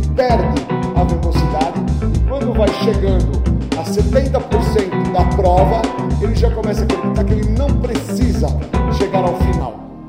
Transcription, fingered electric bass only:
0.02 0.13 D2 loud
0.43 0.52 D2 medium
0.82 muted fingered electric bass stroke soft
0.96 1.05 E2 medium
1.08 1.19 D2 medium
1.35 1.45 D3 loud
1.88 1.98 D2 medium
2.02 2.11 G#1 medium
2.14 2.25 A1 loud
2.54 2.64 C2 medium
2.93 muted fingered electric bass stroke soft
3.07 3.17 A1 medium
3.20 3.30 A1 medium
3.46 3.57 A2 loud
3.99 4.09 E2 medium
4.13 4.22 C#2 medium
4.25 4.36 D2 medium
4.66 4.75 D2 medium
5.05 muted fingered electric bass stroke soft
5.19 5.28 E2 medium
5.30 5.41 D2 medium
5.58 5.68 D3 loud
6.10 6.21 D2 medium
6.24 6.33 G#1 medium
6.37 6.47 A1 loud
6.77 6.86 C2 medium
7.16 muted fingered electric bass stroke soft
7.30 7.39 A1 medium
7.42 7.52 A1 medium
7.69 7.79 A2 loud
8.21 8.31 E2 loud
8.35 8.44 C#2 medium
8.48 8.58 D2 medium
8.88 8.97 D2 medium
9.26 muted fingered electric bass stroke soft
9.41 9.52 E2 medium
9.52 9.63 D2 medium

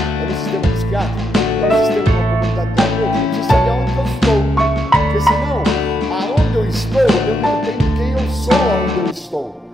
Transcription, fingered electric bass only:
0.00 0.35 D2 loud
0.64 1.78 A1 medium
2.07 3.21 A1 medium
3.51 4.11 B1 medium
4.22 4.83 C#2 medium
4.94 6.08 D2 medium
6.37 7.51 A1 medium
7.80 8.94 D2 medium

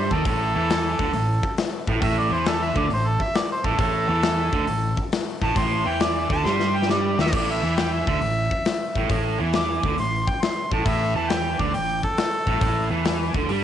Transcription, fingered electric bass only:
0.11 0.24 D#2 medium
0.25 0.53 A1 loud
0.56 0.97 E2 medium
0.99 1.12 D2 medium
1.13 1.41 A1 medium
1.88 2.01 A1 medium
2.02 2.30 A1 medium
2.31 2.73 E2 medium
2.76 2.89 D2 loud
2.91 3.19 A1 medium
3.64 3.78 A1 loud
3.79 4.07 A1 loud
4.08 4.50 E2 loud
4.53 4.66 D2 medium
4.67 4.95 A1 medium
5.42 5.55 A1 medium
5.56 5.84 A1 loud
5.86 6.27 E2 medium
6.30 6.44 D2 medium
6.45 7.15 G2 medium
7.19 7.32 D#2 medium
7.33 7.61 A1 loud
7.63 8.04 E2 medium
8.07 8.20 D2 medium
8.22 8.50 A1 medium
8.96 9.09 A1 medium
9.10 9.37 A1 medium
9.40 9.81 E2 medium
9.83 9.97 D2 medium
9.98 10.26 A1 medium
10.71 10.85 A1 medium
10.86 11.13 A1 loud
11.15 11.56 E2 medium
11.59 11.72 D2 medium
11.74 12.01 A1 medium
12.47 12.60 A1 medium
12.61 12.89 A1 medium
12.91 13.32 E2 medium
13.34 13.48 D2 medium
13.49 13.63 G2 medium

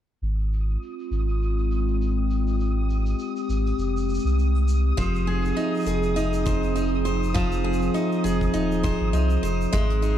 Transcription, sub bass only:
0.22 0.77 G#1 medium
1.11 3.14 G#1 medium
3.49 3.72 G#1 medium
3.78 4.18 F1 medium
4.24 4.92 C2 medium
4.98 5.52 F1 medium
5.86 7.89 F1 medium
8.24 8.48 F1 medium
8.54 8.94 D#1 medium
9.01 9.13 G#1 medium
9.14 9.37 C2 medium
9.42 9.66 F1 medium
9.73 10.18 G#1 medium

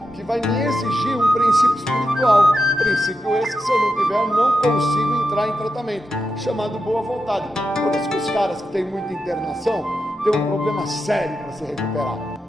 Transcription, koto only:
0.00 1.18 G3 medium
0.43 1.88 A2 medium
1.87 3.95 C3 medium
4.63 6.85 D3 medium
6.11 8.26 A2 soft
7.56 9.64 G3 soft
7.76 9.13 D4 soft
7.93 9.30 G4 soft
8.11 9.48 A4 soft
8.28 9.65 D5 soft
10.33 12.36 D3 soft
11.78 12.36 A2 soft

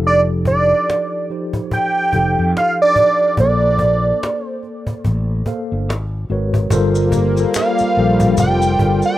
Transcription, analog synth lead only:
0.07 0.21 D5 loud
0.47 1.26 D5 loud
1.73 2.51 G5 loud
2.58 2.79 F5 medium
2.82 3.35 D5 medium
3.40 4.47 D5 medium
4.47 5.01 C5 medium
7.57 8.35 F5 loud
8.40 9.01 G5 loud
9.06 9.17 G5 loud

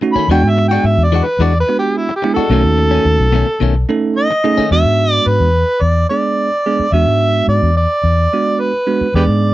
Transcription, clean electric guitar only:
0.02 muted clean electric guitar stroke soft
0.16 0.29 D#3 medium
0.16 0.30 A3 soft
0.16 0.30 C#4 medium
0.29 0.44 E3 medium
0.29 0.44 G#3 medium
0.29 0.44 D4 medium
0.29 0.43 F#4 medium
0.44 muted clean electric guitar stroke medium
0.57 muted clean electric guitar stroke soft
0.71 0.85 G#3 soft
0.71 0.85 D4 medium
0.71 0.85 F#4 medium
0.85 muted clean electric guitar stroke soft
1.12 1.27 E3 medium
1.12 1.27 G#3 medium
1.12 1.26 D4 medium
1.12 1.25 F#4 medium
1.26 muted clean electric guitar stroke soft
1.40 1.54 E3 medium
1.40 1.55 G#3 medium
1.40 1.54 D4 medium
1.40 1.53 F#4 medium
1.68 muted clean electric guitar stroke soft
2.09 muted clean electric guitar stroke soft
2.22 muted clean electric guitar stroke soft
2.36 2.52 G#3 soft
2.36 2.51 D4 medium
2.36 2.50 F#4 medium
2.50 2.65 B2 medium
2.50 2.65 D#3 medium
2.50 2.64 A3 medium
2.50 2.63 C#4 medium
2.64 muted clean electric guitar stroke soft
2.78 muted clean electric guitar stroke soft
2.91 3.05 D#3 medium
2.91 3.05 A3 medium
2.91 3.05 C#4 medium
3.05 muted clean electric guitar stroke soft
3.33 3.48 B2 medium
3.33 3.48 D#3 medium
3.33 3.47 A3 medium
3.33 3.46 C#4 medium
3.48 muted clean electric guitar stroke medium
3.60 3.75 B2 medium
3.60 3.76 D#3 medium
3.60 3.75 A3 medium
3.60 3.74 C#4 medium
3.76 muted clean electric guitar stroke soft
3.89 muted clean electric guitar stroke soft
4.31 muted clean electric guitar stroke medium
4.44 muted clean electric guitar stroke soft
4.58 4.73 D#3 soft
4.58 4.73 A3 medium
4.58 4.72 C#4 medium

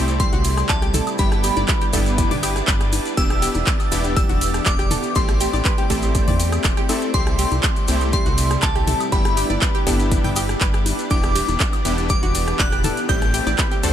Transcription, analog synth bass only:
0.00 0.27 C2 medium
0.33 0.64 C2 loud
0.69 1.01 C2 loud
1.19 1.51 G1 loud
1.57 1.65 G1 medium
1.93 2.25 G1 medium
2.31 2.62 G1 loud
2.68 3.00 G1 loud
3.17 3.49 E1 loud
3.55 3.64 E1 medium
3.92 4.24 E1 medium
4.29 4.61 E1 loud
4.66 4.98 E1 loud
5.16 5.48 A1 loud
5.53 5.62 A1 medium
5.90 6.22 A1 medium
6.28 6.59 E2 medium
6.65 6.74 E1 medium
7.14 7.46 C2 loud
7.52 7.60 C2 medium
7.88 8.20 C2 medium
8.26 8.57 C2 loud
8.63 8.95 C2 loud
9.12 9.44 G1 loud
9.50 9.59 G1 medium
9.87 10.19 G1 medium
10.24 10.56 G1 loud
10.61 10.93 G1 loud
11.11 11.43 E1 loud
11.48 11.57 E1 medium
11.85 12.17 E1 medium
12.23 12.54 E1 loud
12.59 12.91 E1 loud
13.09 13.41 A1 loud
13.47 13.55 A1 loud
13.83 13.93 D2 medium

